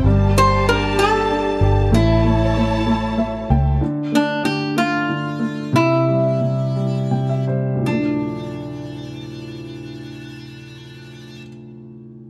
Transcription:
<<
  \new Staff \with { instrumentName = "String section" } { \time 6/8 \key d \minor \tempo 4. = 61 <bes g' a''>2. | <e' cis'' a''>2. | r2. | r2. |
r2. | r2. | }
  \new Staff \with { instrumentName = "Resonator guitar played with a steel bar" } { \time 6/8 \key d \minor r8 c''8 bes'8 a'4. | e'4. r4. | r8 d'8 g'8 f'4. | e'2~ e'8 r8 |
d'2.~ | d'2. | }
  \new Staff \with { instrumentName = "Upright piano" } { \time 6/8 \key d \minor r2. | r2 e''8 g''8 | r2. | r2 g''16 e''16 c''8 |
r2. | r2. | }
  \new Staff \with { instrumentName = "Upright piano" } { \time 6/8 \key d \minor g8 g'8 d'8 g'8 d'8 g'8 | a8 a8 a8 a8 a8 a8 | d8 a8 d8 a8 d8 a8 | c8 g8 c8 g8 c8 g8 |
<d, a, f a>2.~ | <d, a, f a>2. | }
  \new Staff \with { instrumentName = "Fingered electric bass" } { \clef bass \time 6/8 \key d \minor g,,2~ g,,8 g,,8 | a,,2~ a,,8 cis,8 | r2. | r2. |
r2. | r2. | }
>>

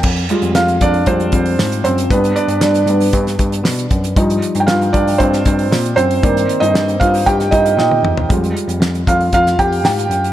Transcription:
<<
  \new Staff \with { instrumentName = "Felt piano" } { \time 4/4 \key f \dorian \tempo 4 = 116 r4 <f' f''>8 <d' d''>8 <c' c''>4. <c' c''>8 | b'8 <d' d''>8 <d' d''>2 r4 | r8. r32 g''32 <f' f''>8 <d' d''>8 <c' c''>4. <c' c''>8~ | <c' c''>8. <ees' ees''>8. <f' f''>8 <g' g''>8 <ees' ees''>8 <ees' ees''>8. r16 |
r4. <f' f''>8 <f' f''>8 <g' g''>8 <g' g''>4 | }
  \new Staff \with { instrumentName = "Felt piano" } { \clef bass \time 4/4 \key f \dorian r8 <g aes f'>8 r4 <g aes f'>8 r4. | <g b d'>8 r4 <g b d'>8 r2 | <f g ees'>1 | <ees bes d''>1 |
<g aes f'>8 r2. r8 | }
  \new Staff \with { instrumentName = "Tine electric piano" } { \clef bass \time 4/4 \key f \dorian f,8 r16 f,16 f,8 f,8 f,8 f,8 aes,8 fis,8 | g,8 r16 g,16 g,8 g,8 g,8 g,8 b,8 fis,8 | g,8 r16 g,16 g,8 g,8 g,8 g,8 bes,8 fis,8 | g,8 r16 g,16 g,8 g,8 g,8 g,8 bes,8 e,8 |
f,8 r16 f,16 f,8 f,8 f,8 f,8 aes,8 fis,8 | }
  \new DrumStaff \with { instrumentName = "Drums" } \drummode { \time 4/4 <cymc bd>16 hho16 <hho hhp>16 <hho hhp>16 <hho hhp sn>16 hhp16 <hho hhp bd>16 hho16 <hho hhp bd>16 hhp16 <hho hhp bd>16 hho16 <hho hhp sn>16 <hho hhp>16 <hho hhp>16 <hho hhp>16 | <hho hhp bd>16 <hho hhp>16 <hho hhp>16 <hho hhp>16 <hho hhp sn>16 <hho hhp>16 <hho hhp>16 <hho hhp>16 <hho hhp bd>16 <hho hhp sn>16 <hho hhp bd>16 <hho hhp>16 <hho hhp sn>16 <hho hhp>16 <hho hhp bd>16 <hho hhp>16 | <hho hhp bd>16 <hho hhp>16 <hho hhp>16 <hho hhp>16 <hho hhp sn>16 <hho hhp>16 <hho hhp bd>16 <hho hhp>16 <hho hhp bd>16 <hhp sn>16 <hho hhp bd>16 hho16 <hho hhp sn>16 hhp16 <hho hhp>16 hho16 | <hho hhp bd>16 <hho hhp>16 <hho hhp>16 <hho hhp>16 <hho hhp sn>16 <hho hhp>16 <hho hhp bd>16 <hho hhp>16 <hho hhp bd>16 <hho hhp sn>16 <hho hhp bd>16 <hho hhp>16 sn16 tommh16 toml16 tomfh16 |
<hho hhp bd>16 <hho hhp>16 <hho hhp>16 <hho hhp>16 <hho hhp sn>16 hhp16 <hho hhp bd>16 hho16 <hho hhp bd>16 <hhp sn>16 <hho hhp bd>16 hho16 <hho hhp sn>16 <hho hhp>16 <hho hhp>16 <hho hhp>16 | }
>>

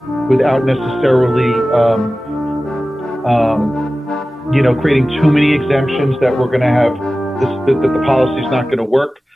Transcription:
<<
  \new Staff \with { instrumentName = "Alto flute" } { \time 3/4 \key f \mixolydian \tempo 4 = 166 d'4 g'4 f'4 | a'2~ a'8 r8 | d'4 g'4 fis'4 | d'4.~ d'16 r4 r16 |
ees'4 g'8 f'8 g'4~ | g'2~ g'8 r8 | d'4 g'4 f'4 | ees'2~ ees'8 r8 | }
  \new Staff \with { instrumentName = "Accordion" } { \time 3/4 \key f \mixolydian r4 <f bes d'>8 r8 <f bes d'>8 r8 | r4 <f a c'>8 r8 <f a c'>8 r8 | r4 <fis a d'>8 r8 <fis a d'>8 r8 | r4 <g bes d'>8 r8 <g bes d'>8 r8 |
r4 <g bes ees'>8 r8 <g bes ees'>8 r8 | r4 <f bes c'>8 r8 <f a c'>8 r8 | r4 <g bes d'>8 r8 <g bes d'>8 r8 | r4 <g bes ees'>8 r8 <g bes ees'>8 r8 | }
  \new Staff \with { instrumentName = "Euphonium" } { \time 3/4 \key f \mixolydian r2. | r2. | r2. | r2. |
r2. | r2. | a4 g2 | bes4 g4 bes4 | }
  \new Staff \with { instrumentName = "Tuba" } { \clef bass \time 3/4 \key f \mixolydian bes,,2. | f,,2. | d,2. | d,2. |
ees,2. | f,2 f,4 | g,2. | ees,2. | }
>>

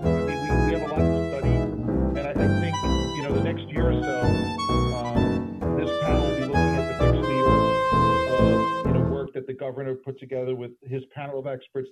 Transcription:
<<
  \new Staff \with { instrumentName = "Bandoneon" } { \time 4/4 \key e \phrygian \tempo 4 = 129 e''8 gis''4 e''16 d''16 e''4. r8 | r8 e''8 g''8. b''4 a''16 g''8 r8 | r8 fis''8 a''8. cis'''4 b''16 a''8 r8 | r8 d''4~ d''16 e''16 gis''8 e''8 d''8 c''8~ |
c''2. r4 | }
  \new Staff \with { instrumentName = "Grand piano" } { \clef bass \time 4/4 \key e \phrygian <e, e gis b gis'>8 r8 <b,, b, e gis b gis'>8 r8 <e, e gis b gis'>8 r8 <b,, b, e gis b gis'>8 r32 a,,32 bes,,32 b,,32 | <c, c e a c' g'>8 r8 <g,, g, e a c' g'>8 r8 <c, c e a c' g'>8 r8 <g,, g, e a c' g'>8 r8 | <b,, b, dis a b fis'>8 r8 <fis,, fis, dis a b fis'>8 r8 <b,, b, dis a b fis'>8 r8 <fis,, fis, dis a b fis'>8 r8 | <e, e b d' gis'>8 r8 <b,, b, e b d' gis'>8 r8 <e, e b d' gis'>8 r8 <b,, b, e b d' gis'>8 r8 |
<a,, a, e a c' a'>8 r8 <e,, e, e a c' a'>8 r8 <a,, a, e a c' a'>8 r8 <e,, e, e a c' a'>8 r8 | }
  \new Staff \with { instrumentName = "Double bass" } { \clef bass \time 4/4 \key e \phrygian e,8 r8 b,,8 r8 e,8 r8 b,,8 bes,,8 | c,8 r8 g,,8 r8 c,8 r8 g,,8 r8 | b,,8 r8 fis,,8 r8 b,,8 r8 fis,,8 r8 | e,8 r8 b,,8 r8 e,8 r8 b,,8 r8 |
a,,8 r8 e,,8 r8 a,,8 r8 e,,8 r8 | }
>>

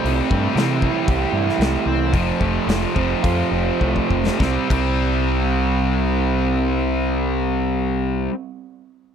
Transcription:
<<
  \new Staff \with { instrumentName = "Overdriven electric guitar" } { \time 4/4 \key c \major \tempo 4 = 100 c8 a8 e8 e'8 g'8 e'8 a8 e8 | f,8 a8 f8 c'8 f'8 c'8 a8 f8 | <c g c'>8 <c g c'>2.~ <c g c'>8~ | <c g c'>1 | }
  \new Staff \with { instrumentName = "Distorted electric guitar" } { \clef bass \time 4/4 \key c \major <c g c'>4 <c g c'>2~ <c g c'>8 r8 | <f, c f>4. <f, c f>2~ <f, c f>8 | <c g c'>8 <c g c'>2.~ <c g c'>8~ | <c g c'>1 | }
  \new Staff \with { instrumentName = "Picked electric bass" } { \clef bass \time 4/4 \key c \major c,8 g,8 c4 c,8 g,8 c,8 c,8 | f,,8 f,,8 f,,8 f,,8 f,8 f,,8 c,8 f,,8 | c,8 c,2.~ c,8~ | c,1 | }
  \new DrumStaff \with { instrumentName = "Drums" } \drummode { \time 4/4 hho8 bd8 <hho sn>8 bd8 <hho bd>8. sn16 <hho sn>4 | <hho bd>8 bd8 <hho sn>8 bd8 <hho bd>4 bd16 bd16 bd16 sn16 | <bd sn>8 <cymc bd>8 r4 r4 r4 | r4 r4 r4 r4 | }
>>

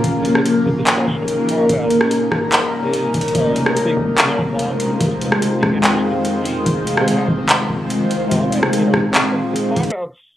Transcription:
<<
  \new Staff \with { instrumentName = "Ambient pad" } { \time 4/4 \key f \minor \tempo 4 = 145 <des g bes ees' bes'>1~ | <des g bes ees' bes'>1 | <ees aes c' f' c''>1~ | <ees aes c' f' c''>1~ |
<ees aes c' f' c''>1~ | <ees aes c' f' c''>1 | }
  \new Staff \with { instrumentName = "808-style bass" } { \clef bass \time 4/4 \key f \minor ees,,4. ees,,4 ees,,8. bes,,8. | ees,,4. des,,2 ees,,8 | f,,4. c,8 r8 f,,4. | f,,4. f,2~ f,8 |
f,,4. f,,4 f,,8. c,8. | f,,4. ees,,2 f,,8 | }
  \new DrumStaff \with { instrumentName = "Drums" } \drummode { \time 4/4 <hh bd>8 hh16 ss16 hh8 bd8 <hc hh>8 bd8 hh8 hh8 | <hh bd>8 hh16 ss16 hh8 <bd ss>8 <hc hh>4 \tuplet 3/2 { hh16 r16 r16 <hh bd>16 hh16 hh16 } | <hh bd>8 hh16 ss16 hh8 bd8 <hc hh>8 bd8 hh8 hh8 | <hh bd>8 hh16 ss16 hh8 <bd ss>8 <hc hh>4 hh8 hh8 |
<hh bd>8 hh16 ss16 hh8 bd8 <hc hh>8 bd8 hh8 hh8 | <hh bd>8 hh16 ss16 hh8 <bd ss>8 <hc hh>4 \tuplet 3/2 { hh16 r16 r16 <hh bd>16 hh16 r16 } | }
>>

